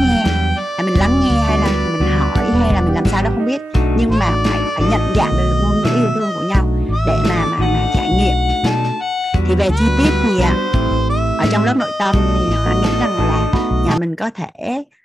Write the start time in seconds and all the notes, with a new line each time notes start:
Already playing: E1 F#3 G3 B3 D4 G5
0.09 snare
0.24 E2 G3 D4 F#4 B4, snare, closed hi-hat
0.59 D5
0.94 E1 G3 B3 D4 F#4, kick, closed hi-hat
1.30 D2
1.47 G3 B3 D4 F#4
1.63 G3 D4 F#4 A#4 B4, snare, closed hi-hat
1.67 B4
2.00 D2 G3 B3 D4 F#4 B4
2.17 D4 F#4 B4
2.35 G3 B3 D4 A4 F#5, kick, closed hi-hat
2.52 E1 B4
2.70 kick
2.89 G4
3.05 A1 G3 D4 F#4 B4, kick, snare, closed hi-hat
3.22 G4
3.40 D#4
3.74 B1 F#3 A3 D4 D#4 F#4 A4, kick, closed hi-hat
4.09 A1 D5, snare
4.27 A3 D4 D#4 F#4
4.44 F#3 D4 D#4 A4, snare, closed hi-hat
4.79 A1 F#3 A3 D4 D#4 F#4 D#5
4.83 A4
4.98 D4 D#4 A4
5.15 D#3 A3 B3 F#4, kick, closed hi-hat
5.32 B1
5.84 B2 F#3 D4 D#4 A4 E5, snare, closed hi-hat
6.20 D#5
6.54 B1 A3 D4 D#4 F#4, kick, closed hi-hat
6.89 A1 E5
7.07 D#3 A3 D4 F#4
7.24 F#3 D4 D#4 A4, snare, closed hi-hat
7.40 D5
7.58 A1 F#3 A3 D4 D#4 F#4 A4 F#5
7.76 D4 D#4 A4
7.94 A3 D4 D#4 F#4, kick, closed hi-hat
8.12 B1
8.48 snare
8.63 B2 F#3 D4 D#4 A4 A5, snare, closed hi-hat
8.83 snare
9.01 F#5
9.34 E2 G3 B3 D4 F#4 B4, kick, closed hi-hat
9.69 D2 B4
9.87 G3 B3 D4 F#4
10.03 G3 D4 F#4 B4, snare, closed hi-hat
10.38 B1 G3 B3 D4 F#4 B4 C5
10.56 D4 F#4 B4
10.73 A1 G3 A3 C4 E4 G4 B4, kick, closed hi-hat
10.91 A1
11.10 E5
11.42 A2 G3 C4 E4 B4, snare, closed hi-hat
11.80 D#5
12.13 B1 F#3 A3 B3 D4 D#4 F#4 A4, kick, closed hi-hat
12.48 A1, snare
12.66 A3 B3 D#4 F#4
12.83 F#3 D4 D#4 A4, snare, closed hi-hat
13.02 D5
13.17 A1 F#3 A3 D4 D#4 F#4 A4 A5
13.35 D4 D#4 A4
13.53 A3 B3 D#4 F#4 B5, kick, snare
13.71 B1
13.88 B2 A5, snare